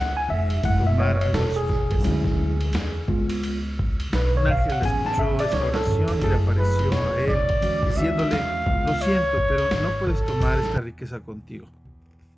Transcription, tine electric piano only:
0, 0, Header, 1, 2, 480
1, 0, Start_track
1, 0, Key_signature, 3, "minor"
1, 0, Tempo, 697674
1, 442, Time_signature, 4, 2, 24, 8
1, 7414, End_track
2, 0, Start_track
2, 0, Title_t, "Tine electric piano"
2, 0, Program_c, 0, 4
2, 0, Note_on_c, 0, 78, 106
2, 115, Note_on_c, 0, 80, 94
2, 117, Note_off_c, 0, 78, 0
2, 198, Note_off_c, 0, 80, 0
2, 207, Note_on_c, 0, 76, 95
2, 433, Note_on_c, 0, 56, 51
2, 440, Note_on_c, 0, 57, 51
2, 441, Note_on_c, 0, 64, 55
2, 448, Note_on_c, 0, 78, 98
2, 451, Note_off_c, 0, 76, 0
2, 596, Note_on_c, 0, 76, 100
2, 597, Note_off_c, 0, 78, 0
2, 687, Note_on_c, 0, 73, 96
2, 688, Note_off_c, 0, 76, 0
2, 778, Note_off_c, 0, 56, 0
2, 781, Note_off_c, 0, 57, 0
2, 782, Note_off_c, 0, 64, 0
2, 925, Note_on_c, 0, 69, 84
2, 931, Note_off_c, 0, 73, 0
2, 1074, Note_on_c, 0, 68, 83
2, 1076, Note_off_c, 0, 69, 0
2, 1399, Note_on_c, 0, 54, 53
2, 1401, Note_on_c, 0, 56, 50
2, 1409, Note_on_c, 0, 61, 50
2, 1411, Note_on_c, 0, 64, 64
2, 1741, Note_off_c, 0, 54, 0
2, 1742, Note_off_c, 0, 56, 0
2, 1746, Note_off_c, 0, 61, 0
2, 1747, Note_off_c, 0, 64, 0
2, 2117, Note_on_c, 0, 56, 56
2, 2123, Note_on_c, 0, 59, 50
2, 2124, Note_on_c, 0, 65, 64
2, 2244, Note_off_c, 0, 68, 0
2, 2460, Note_off_c, 0, 56, 0
2, 2463, Note_off_c, 0, 59, 0
2, 2464, Note_off_c, 0, 65, 0
2, 2857, Note_on_c, 0, 71, 88
2, 2988, Note_off_c, 0, 71, 0
2, 3006, Note_on_c, 0, 73, 91
2, 3092, Note_off_c, 0, 73, 0
2, 3100, Note_on_c, 0, 77, 97
2, 3229, Note_off_c, 0, 77, 0
2, 3247, Note_on_c, 0, 78, 90
2, 3327, Note_on_c, 0, 68, 57
2, 3333, Note_off_c, 0, 78, 0
2, 3333, Note_on_c, 0, 59, 52
2, 3335, Note_on_c, 0, 61, 62
2, 3339, Note_on_c, 0, 80, 98
2, 3482, Note_on_c, 0, 81, 100
2, 3483, Note_off_c, 0, 80, 0
2, 3562, Note_off_c, 0, 81, 0
2, 3571, Note_on_c, 0, 76, 99
2, 3716, Note_on_c, 0, 74, 95
2, 3719, Note_off_c, 0, 76, 0
2, 3808, Note_off_c, 0, 74, 0
2, 3810, Note_on_c, 0, 73, 95
2, 3955, Note_on_c, 0, 69, 83
2, 3958, Note_off_c, 0, 73, 0
2, 4257, Note_off_c, 0, 68, 0
2, 4260, Note_off_c, 0, 59, 0
2, 4261, Note_off_c, 0, 61, 0
2, 4261, Note_off_c, 0, 69, 0
2, 4282, Note_on_c, 0, 54, 66
2, 4287, Note_on_c, 0, 57, 58
2, 4289, Note_on_c, 0, 64, 60
2, 4291, Note_on_c, 0, 68, 75
2, 4452, Note_off_c, 0, 54, 0
2, 4455, Note_off_c, 0, 57, 0
2, 4456, Note_off_c, 0, 64, 0
2, 4457, Note_off_c, 0, 68, 0
2, 4523, Note_on_c, 0, 54, 62
2, 4524, Note_on_c, 0, 57, 55
2, 4532, Note_on_c, 0, 64, 56
2, 4535, Note_on_c, 0, 68, 70
2, 5148, Note_off_c, 0, 54, 0
2, 5149, Note_off_c, 0, 57, 0
2, 5153, Note_off_c, 0, 64, 0
2, 5154, Note_off_c, 0, 68, 0
2, 5237, Note_on_c, 0, 52, 71
2, 5240, Note_on_c, 0, 56, 60
2, 5246, Note_on_c, 0, 61, 67
2, 5250, Note_on_c, 0, 66, 77
2, 5443, Note_off_c, 0, 52, 0
2, 5444, Note_off_c, 0, 56, 0
2, 5447, Note_off_c, 0, 61, 0
2, 5449, Note_off_c, 0, 66, 0
2, 5476, Note_on_c, 0, 52, 68
2, 5481, Note_on_c, 0, 56, 67
2, 5481, Note_on_c, 0, 61, 65
2, 5486, Note_on_c, 0, 66, 79
2, 5935, Note_off_c, 0, 52, 0
2, 5937, Note_off_c, 0, 56, 0
2, 5937, Note_off_c, 0, 61, 0
2, 5940, Note_off_c, 0, 66, 0
2, 5953, Note_on_c, 0, 49, 71
2, 5958, Note_on_c, 0, 56, 65
2, 5960, Note_on_c, 0, 59, 66
2, 5966, Note_on_c, 0, 64, 62
2, 6010, Note_on_c, 0, 65, 78
2, 6019, Note_off_c, 0, 64, 0
2, 6197, Note_off_c, 0, 49, 0
2, 6200, Note_off_c, 0, 56, 0
2, 6201, Note_off_c, 0, 59, 0
2, 6226, Note_off_c, 0, 65, 0
2, 7414, End_track
0, 0, End_of_file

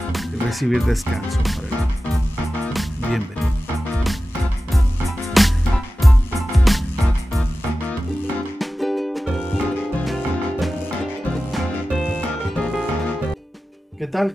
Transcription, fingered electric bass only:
0, 0, Header, 1, 2, 480
1, 0, Start_track
1, 0, Key_signature, -4, "minor"
1, 0, Tempo, 328587
1, 112, Time_signature, 4, 2, 24, 8
1, 19484, End_track
2, 0, Start_track
2, 0, Title_t, "Fingered electric bass"
2, 0, Program_c, 0, 33
2, 111, Note_on_c, 0, 41, 86
2, 881, Note_off_c, 0, 41, 0
2, 1072, Note_on_c, 0, 41, 99
2, 1458, Note_off_c, 0, 41, 0
2, 1547, Note_on_c, 0, 41, 87
2, 1935, Note_off_c, 0, 41, 0
2, 2033, Note_on_c, 0, 39, 85
2, 2803, Note_off_c, 0, 39, 0
2, 3006, Note_on_c, 0, 39, 92
2, 3387, Note_off_c, 0, 39, 0
2, 3477, Note_on_c, 0, 39, 85
2, 3862, Note_off_c, 0, 39, 0
2, 3953, Note_on_c, 0, 39, 86
2, 4723, Note_off_c, 0, 39, 0
2, 4914, Note_on_c, 0, 39, 93
2, 5300, Note_off_c, 0, 39, 0
2, 5397, Note_on_c, 0, 39, 84
2, 5782, Note_off_c, 0, 39, 0
2, 5868, Note_on_c, 0, 41, 84
2, 6640, Note_off_c, 0, 41, 0
2, 6830, Note_on_c, 0, 41, 96
2, 7218, Note_off_c, 0, 41, 0
2, 7308, Note_on_c, 0, 41, 82
2, 7696, Note_off_c, 0, 41, 0
2, 7786, Note_on_c, 0, 41, 78
2, 8559, Note_off_c, 0, 41, 0
2, 8754, Note_on_c, 0, 41, 93
2, 9140, Note_off_c, 0, 41, 0
2, 9233, Note_on_c, 0, 41, 88
2, 9619, Note_off_c, 0, 41, 0
2, 9714, Note_on_c, 0, 39, 87
2, 10484, Note_off_c, 0, 39, 0
2, 10692, Note_on_c, 0, 39, 92
2, 11070, Note_off_c, 0, 39, 0
2, 11164, Note_on_c, 0, 39, 88
2, 11545, Note_off_c, 0, 39, 0
2, 11643, Note_on_c, 0, 41, 91
2, 12408, Note_off_c, 0, 41, 0
2, 13540, Note_on_c, 0, 41, 88
2, 14313, Note_off_c, 0, 41, 0
2, 14495, Note_on_c, 0, 36, 90
2, 14886, Note_off_c, 0, 36, 0
2, 14979, Note_on_c, 0, 41, 98
2, 15368, Note_off_c, 0, 41, 0
2, 15458, Note_on_c, 0, 41, 86
2, 16232, Note_off_c, 0, 41, 0
2, 16431, Note_on_c, 0, 36, 84
2, 16815, Note_off_c, 0, 36, 0
2, 16903, Note_on_c, 0, 41, 101
2, 17290, Note_off_c, 0, 41, 0
2, 17390, Note_on_c, 0, 39, 85
2, 18158, Note_off_c, 0, 39, 0
2, 18349, Note_on_c, 0, 34, 82
2, 18733, Note_off_c, 0, 34, 0
2, 18824, Note_on_c, 0, 39, 99
2, 19210, Note_off_c, 0, 39, 0
2, 19304, Note_on_c, 0, 39, 92
2, 19484, Note_off_c, 0, 39, 0
2, 19484, End_track
0, 0, End_of_file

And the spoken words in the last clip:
y recibir descanso para el alma. Bienvenido. ¿Qué tal?